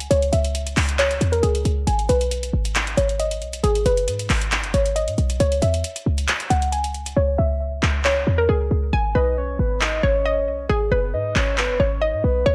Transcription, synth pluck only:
0.11 0.31 C#5 medium
0.33 0.95 E5 medium
0.99 1.31 C#5 medium
1.32 1.42 A#4 medium
1.43 1.84 G#4 medium
1.87 2.07 G#5 medium
2.09 2.71 B4 medium
2.97 3.17 C#5 medium
3.20 3.61 D#5 medium
3.63 3.84 G#4 loud
3.86 4.48 B4 medium
4.74 4.94 C#5 medium
4.96 5.37 D#5 medium
5.40 5.60 C#5 loud
5.62 6.24 E5 medium
6.50 6.70 F#5 medium
6.72 7.14 G#5 medium
7.17 7.37 C#5 medium
7.38 8.01 E5 medium
8.05 8.37 C#5 medium
8.38 8.48 A#4 medium
8.49 8.90 G#4 medium
8.93 9.13 G#5 medium
9.15 9.77 B4 medium
10.03 10.23 C#5 medium
10.26 10.67 D#5 medium
10.69 10.90 G#4 loud
10.92 11.54 B4 medium
11.80 12.00 C#5 medium
12.02 12.43 D#5 medium
12.46 12.55 C#5 loud

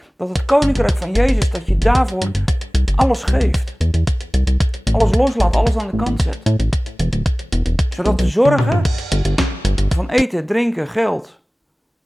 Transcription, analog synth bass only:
0.62 0.72 G1 medium
0.75 0.86 G1 medium
1.15 1.26 G1 medium
1.28 1.39 G1 medium
1.68 1.79 G1 medium
1.82 1.92 G1 medium
2.21 2.32 G2 medium
2.35 2.45 G1 medium
2.74 2.85 C2 medium
2.88 2.98 G1 medium
3.27 3.38 C2 medium
3.41 3.51 C2 medium
3.81 3.91 E2 medium
3.94 4.04 E2 medium
4.34 4.44 C2 medium
4.47 4.57 C2 medium
4.87 4.97 A1 medium
5.00 5.10 A1 medium
5.40 5.50 A1 medium
5.53 5.64 A1 medium
5.93 6.03 A1 medium
6.06 6.17 A1 medium
6.46 6.56 A2 medium
6.59 6.70 A1 medium
6.99 7.10 E1 medium
7.13 7.23 D1 medium
7.52 7.63 E1 medium
7.66 7.76 E1 medium
8.05 8.16 B1 medium
8.19 8.29 B1 medium
9.12 9.22 G1 medium
9.25 9.35 G1 medium
9.65 9.75 G1 medium
9.78 9.88 G1 medium
10.18 10.22 G1 medium

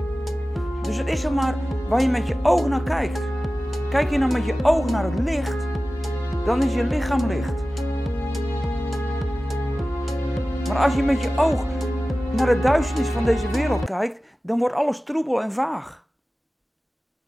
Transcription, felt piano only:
0.00 0.58 A#3 medium
0.00 0.58 C#4 medium
0.00 0.27 G#4 medium
0.27 0.54 G#4 medium
0.55 0.83 F4 medium
0.84 1.12 C#4 medium
1.13 1.41 C4 medium
1.42 1.70 C#4 medium
1.71 1.88 G#4 medium
2.00 2.27 C#4 medium
2.29 2.56 C4 medium
2.57 2.85 G#4 medium
2.87 3.14 C4 medium
3.15 3.43 G#4 medium
3.44 3.61 G#4 medium
3.73 4.01 G#4 medium
4.02 4.29 F#4 medium
4.31 4.58 D#4 medium
4.60 4.87 C4 medium
4.89 5.16 D#4 medium
5.17 5.45 C4 medium
5.46 5.74 G#4 medium
5.76 5.92 G#4 medium
6.05 6.32 G#4 medium
6.33 6.60 F4 medium
6.62 6.89 C#4 medium
6.91 7.18 C4 medium
7.20 7.47 C#4 medium
7.49 7.65 G#4 medium
7.78 8.05 C#4 medium
8.06 8.34 A#3 medium
8.35 8.63 G#4 medium
8.64 8.91 A#3 medium
8.93 9.20 G#4 medium
9.21 9.38 G#4 medium
9.50 9.78 G#4 medium
9.80 10.07 F4 medium
10.08 10.35 C#4 medium
10.37 10.64 C4 medium
10.66 10.93 C#4 medium
10.95 11.11 G#4 medium
11.24 11.51 C#4 medium
11.53 11.80 C4 medium
11.81 12.09 G#4 medium
12.10 12.37 C4 medium
12.39 12.66 G#4 loud
12.68 12.84 G#4 medium
12.96 13.24 G#4 medium
13.25 13.52 F#4 medium
13.54 13.81 D#4 medium
13.83 13.86 C4 medium

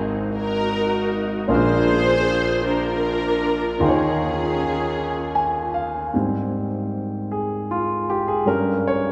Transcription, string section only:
0.00 0.30 C4 medium
0.00 0.30 D#4 medium
0.34 1.46 D#4 medium
0.34 1.46 F#4 medium
0.34 1.17 A#4 medium
1.50 2.62 F4 medium
1.50 2.62 G#4 medium
1.50 2.62 C5 loud
2.67 3.79 D4 medium
2.67 3.79 F4 medium
2.67 3.83 A#4 medium
3.83 5.72 C#4 medium
3.83 5.72 F4 medium
3.83 5.76 G#4 medium

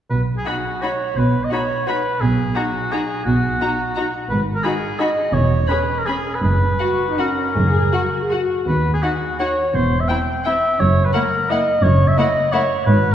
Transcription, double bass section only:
0.10 0.38 B1 soft
1.17 1.44 B1 soft
2.22 2.48 B1 medium
3.26 3.53 B1 medium
4.30 4.57 G#1 medium
5.34 5.62 E1 medium
6.43 6.72 F#1 soft
7.56 7.85 F#1 soft
8.68 8.96 D#2 soft
9.75 10.02 E1 soft
10.79 11.06 F#1 soft
11.84 12.10 F#1 medium
12.87 13.14 G#1 medium

